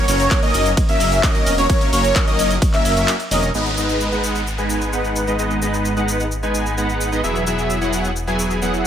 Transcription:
0.08 detuned saw bass F#1, supersaw synth F#3 A#3 C#4 A#4 C#5, analog synth lead C#5, open hi-hat, cabasa
0.20 closed hi-hat, cabasa
0.31 kick, clap, closed hi-hat, ride, cabasa
0.43 supersaw synth F#3 A#3 C#4 A#4 D#5, analog synth lead D#5, closed hi-hat, cabasa
0.54 detuned saw bass F#1, open hi-hat, cabasa
0.66 closed hi-hat, cabasa
0.77 kick, closed hi-hat, ride, cabasa
0.89 supersaw synth F#3 A#3 C#4 A#4 E5, analog synth lead E5, closed hi-hat, cabasa
1.00 detuned saw bass F#1, open hi-hat, cabasa
1.12 closed hi-hat, cabasa
1.23 supersaw synth F#3 A#3 A#4 D#5, analog synth lead D#5, kick, clap, closed hi-hat, ride, cabasa
1.35 closed hi-hat, cabasa
1.46 detuned saw bass E1, open hi-hat, cabasa
1.58 supersaw synth F#3 A#3 C#4 A#4 C#5, analog synth lead C#5, closed hi-hat, cabasa
1.70 supersaw synth F#3 A#3 C#4 C#5, analog synth lead C#5, kick, closed hi-hat, ride, cabasa
1.81 closed hi-hat, cabasa
1.93 detuned saw bass F#1, supersaw synth F#3 A#3 C#4 A#4 C#5, analog synth lead C#5, open hi-hat, cabasa
2.04 closed hi-hat, cabasa
2.16 kick, clap, closed hi-hat, ride, cabasa
2.27 supersaw synth F#3 A#3 C#4 A#4 D#5, analog synth lead D#5, closed hi-hat, cabasa
2.39 detuned saw bass F#1, open hi-hat, cabasa
2.51 closed hi-hat, cabasa
2.62 kick, closed hi-hat, ride, cabasa
2.73 supersaw synth F#3 A#3 C#4 A#4 E5, analog synth lead E5, clap, closed hi-hat, cabasa
2.85 detuned saw bass F#1, open hi-hat, cabasa
2.97 supersaw synth F#3 A#3 C#4 A#4 E5, analog synth lead E5, closed hi-hat, cabasa
3.08 clap, closed hi-hat, ride, cabasa
3.20 closed hi-hat, cabasa
3.31 detuned saw bass E1, supersaw synth F#3 A#3 C#4 A#4 D#5, analog synth lead D#5, open hi-hat, cabasa
3.43 closed hi-hat, cabasa
3.54 detuned saw bass G#1, supersaw synth G#3 B3 D#4 B4 D#5, downlifter, cabasa
3.66 cabasa
3.77 supersaw synth G#3 B3 D#4 B4 D#5, cabasa
3.89 cabasa
4.01 cabasa
4.12 supersaw synth G#3 B3 D#4 B4 F#5, cabasa
4.24 cabasa
4.35 cabasa
4.47 cabasa
4.58 supersaw synth G#3 B3 D#4 B4 G#5, cabasa
4.70 cabasa
4.81 cabasa
4.93 supersaw synth G#3 B3 D#4 B4 F#5, cabasa
5.04 cabasa
5.16 cabasa
5.27 supersaw synth G#3 B3 D#4 B4 D#5, cabasa
5.39 supersaw synth G#3 B3 D#4 B4 D#5, cabasa
5.51 cabasa
5.62 supersaw synth G#3 B3 D#4 B4 D#5, cabasa
5.74 cabasa
5.85 cabasa
5.96 supersaw synth G#3 B3 D#4 B4 F#5, cabasa
6.08 cabasa
6.20 cabasa
6.32 cabasa
6.43 supersaw synth G#3 B3 D#4 B4 G#5, cabasa
6.55 cabasa
6.66 cabasa
6.77 supersaw synth G#3 B3 D#4 B4 F#5, cabasa
6.89 cabasa
7.01 cabasa
7.12 supersaw synth G#3 B3 D#4 B4 D#5, cabasa
7.23 detuned saw bass E1, supersaw synth F#3 B3 E4 G#4 E5, cabasa
7.36 cabasa
7.47 supersaw synth F#3 B3 E4 G#4 E5, cabasa
7.58 cabasa
7.70 cabasa
7.81 supersaw synth F#3 B3 E4 G#4 F#5, cabasa
7.93 cabasa
8.05 cabasa
8.16 cabasa
8.27 supersaw synth F#3 B3 E4 G#4 G#5, cabasa
8.39 cabasa
8.51 cabasa
8.62 supersaw synth F#3 B3 E4 G#4 F#5, cabasa
8.74 cabasa

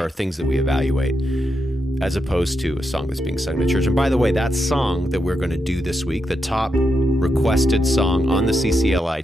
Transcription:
0.41 tine electric piano C2 C3 C4 E4 G4
3.17 tine electric piano C4 E4 A4
3.56 tine electric piano C2 C3 C4 F4 A4
6.73 fingered electric bass C2, tine electric piano C3 C4 E4 G4
7.33 fingered electric bass D2
7.52 fingered electric bass C2, tine electric piano C4 E4 G4
8.31 tine electric piano C4 E4 A4
8.72 fingered electric bass C2

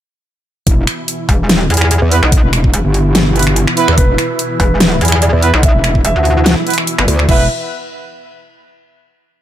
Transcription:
0.67 wobble bass E1, supersaw synth B2 E3 E4, kick, closed hi-hat
0.87 finger snap, closed hi-hat
1.08 closed hi-hat
1.29 wobble bass E1, kick, open hi-hat
1.49 snare, closed hi-hat
1.70 wobble bass E2, closed hi-hat
1.74 closed hi-hat
1.77 closed hi-hat
1.81 finger snap
1.91 closed hi-hat
2.02 wobble bass E2
2.11 brass ensemble B3 E4 B4, open hi-hat
2.23 wobble bass B1, finger snap
2.32 kick, closed hi-hat
2.43 wobble bass E1
2.53 finger snap, closed hi-hat
2.64 kick
2.74 wobble bass E1, closed hi-hat
2.85 wobble bass G1
2.94 open hi-hat
3.15 snare, closed hi-hat
3.36 brass ensemble B3 E4 B4, closed hi-hat
3.39 closed hi-hat
3.43 closed hi-hat
3.47 finger snap
3.56 closed hi-hat
3.67 finger snap
3.77 brass ensemble B3 E4 B4, open hi-hat
3.88 wobble bass E2, finger snap
3.98 wobble bass E1, grand piano B4, kick, closed hi-hat
4.18 finger snap, closed hi-hat
4.39 closed hi-hat
4.60 wobble bass E1, grand piano B4, kick, open hi-hat
4.80 snare, closed hi-hat
5.01 wobble bass E2, closed hi-hat
5.05 closed hi-hat
5.08 closed hi-hat
5.12 finger snap
5.22 grand piano D5, closed hi-hat
5.33 wobble bass E2
5.42 brass ensemble B3 E4 B4, open hi-hat
5.54 wobble bass B1, finger snap
5.63 grand piano E5, kick, closed hi-hat
5.74 wobble bass E1
5.84 finger snap, closed hi-hat
5.95 kick
6.05 wobble bass E1, grand piano E5, closed hi-hat
6.16 wobble bass D2
6.25 open hi-hat
6.46 snare, closed hi-hat
6.67 brass ensemble B3 E4 B4, closed hi-hat
6.70 closed hi-hat
6.74 closed hi-hat
6.78 finger snap
6.87 closed hi-hat
6.99 wobble bass G1, finger snap
7.08 wobble bass D2, open hi-hat
7.19 finger snap
7.29 wobble bass E1, supersaw synth B2 E3 E4, brass ensemble B3 E4 B4, grand piano E5, kick, crash

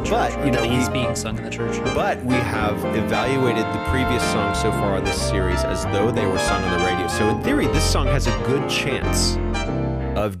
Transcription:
0.02 upright bass A#1, hollow-body jazz guitar A#2 G#3 D4, saxophone section G#3 D4 F4 C5
0.06 hollow-body jazz guitar G4
0.25 saxophone section C4 F4 G#4 D5
0.35 hollow-body jazz guitar A#2 G#3 D4 G4
0.56 trumpet section G#4 C5 D5 G5
0.67 upright bass F1, hollow-body jazz guitar A#2 G#3 D4 G4, saxophone section D4 G#4 C5 F5
0.90 saxophone section C4 F4 G#4 D#5
1.01 hollow-body jazz guitar A#2 G#3 D4 G4, saxophone section C4 F4 G#4 D5
1.31 upright bass A#1, hollow-body jazz guitar A#2
1.35 hollow-body jazz guitar G#3 D4 G4
1.57 saxophone section G#3 D4 F4 A#4
1.65 hollow-body jazz guitar A#2 G#3 D4 G4
1.83 upright bass A1, grand piano D3 G#3 A#3 C4 G4, trumpet section G#4 C5 D5 G5
1.96 upright bass F2, hollow-body jazz guitar A#2 G#3 D4 G4
2.28 hollow-body jazz guitar A#2 G#3 D4 G4, grand piano D3 G#3 A#3 C4 D4, saxophone section F3 C4 G4, trumpet section G#4 C5 D5 G#5
2.33 saxophone section D4
2.53 saxophone section G3 C4 D#4 A4
2.61 upright bass F2, hollow-body jazz guitar F2 D#3 A3 D4
2.81 grand piano D#3 G3 A3 D4 F4, saxophone section A3 D#4 G4 C5
2.94 hollow-body jazz guitar F2 D#3 A3 D4
3.12 trumpet section A4 D5 D#5 G5, saxophone section C5, muted upright bass stroke
3.16 saxophone section D#4 A4 F5
3.24 hollow-body jazz guitar F2 D#3 A3, upright bass A2
3.28 hollow-body jazz guitar D4
3.45 grand piano D#3 G3 A3 D4 F4
3.58 hollow-body jazz guitar F2 D#3 A3 D4
3.77 muted upright bass stroke
3.88 upright bass F2, hollow-body jazz guitar F2 D#3
3.93 hollow-body jazz guitar A3 D4
4.20 hollow-body jazz guitar F2 D#3, grand piano D#3 G3 A3 D4 F4, trumpet section A4 D5 D#5 G5
4.24 hollow-body jazz guitar A3 D4
4.53 upright bass C2, hollow-body jazz guitar F2 D#3 A3 D4
4.72 grand piano D#3 G3 A3 D4 F4
4.86 hollow-body jazz guitar F2 D#3 A3 D4, saxophone section G3 C4 D#4 A4
5.04 upright bass A#1, trumpet section A#4 D5 E5 G5
5.08 saxophone section G3 C4 D#4 A#4
5.16 upright bass C2, hollow-body jazz guitar C3 A#3 E4 A4, saxophone section A#3 G4 C#5 D5
5.21 saxophone section E4
5.40 saxophone section D4 G4 A#4 E5
5.49 hollow-body jazz guitar C3 A#3 E4 A4, trumpet section A#4 D5 E5 A5
5.68 upright bass A#1
5.81 upright bass G1, hollow-body jazz guitar C3 A#3 E4 A4
5.85 saxophone section E4 A#4 D5 G5
6.00 grand piano D3 A3 A#3 C4 E4
6.14 hollow-body jazz guitar C3 A#3 E4 A4, saxophone section A#3 E4 G4 C5
6.33 saxophone section A#3 E4 G4 D5, trumpet section G#4 C5 D5 G#5, muted upright bass stroke
6.46 upright bass A#1, hollow-body jazz guitar A#2 G#3 D4 G4, saxophone section D4 G#4 C5 F5
6.66 saxophone section F4 C5 D5 G5
6.78 hollow-body jazz guitar A#2 G#3 D4 G4, trumpet section G#4 C5 D5 G5
7.10 upright bass F1, hollow-body jazz guitar A#2 G#3 D4 G4, saxophone section F4 C5 D5 G#5, trumpet section G#4 C5 D5 G#5
7.29 grand piano D3 G#3 A#3 C4 G4
7.42 hollow-body jazz guitar A#2 G#3 D4 G4, saxophone section F3 C4 D4 G#4
7.52 upright bass G1
7.63 upright bass F#1, saxophone section G3 C4 D#4 A4
7.73 upright bass F1, hollow-body jazz guitar F2 D#3 A3, trumpet section A4 D5 D#5 G5
7.78 hollow-body jazz guitar D4
8.05 hollow-body jazz guitar F2 D#3 A3 D4, saxophone section C4 G4 A4 D5
8.24 saxophone section A3 D#4 G4 C5, trumpet section G#4 C5 D5 A#5
8.38 upright bass A#1, hollow-body jazz guitar A#2 G#3 D4 G4, saxophone section G#3 D4 F4 A#4
8.56 grand piano D3 G#3 A#3 C4 G4, saxophone section F3 C4 D4 G#4
8.69 hollow-body jazz guitar A#2 G#3 D4 G4
8.89 saxophone section F3 C4 D4 G4
9.02 upright bass F1, hollow-body jazz guitar F2 D#3 A3 D4, grand piano F3 A3 D4 D#4 G4, saxophone section A3 C4 D#4 F4, trumpet section A4 D5 D#5 G5
9.35 hollow-body jazz guitar F2 D#3 A3 D4
9.53 saxophone section G3 A#3 D4 E4, trumpet section A#4 D5 E5 G5
9.66 upright bass C2, hollow-body jazz guitar C3 A#3 E4 A4, grand piano E3 A#3 C4 D4 A4
10.00 hollow-body jazz guitar C3 A#3 E4 A4

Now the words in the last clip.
But, church. or you know, that we- is being sung in the church. But we have evaluated the previous songs so far on this series as though they were sung on the radio. So in theory, this song has a good chance of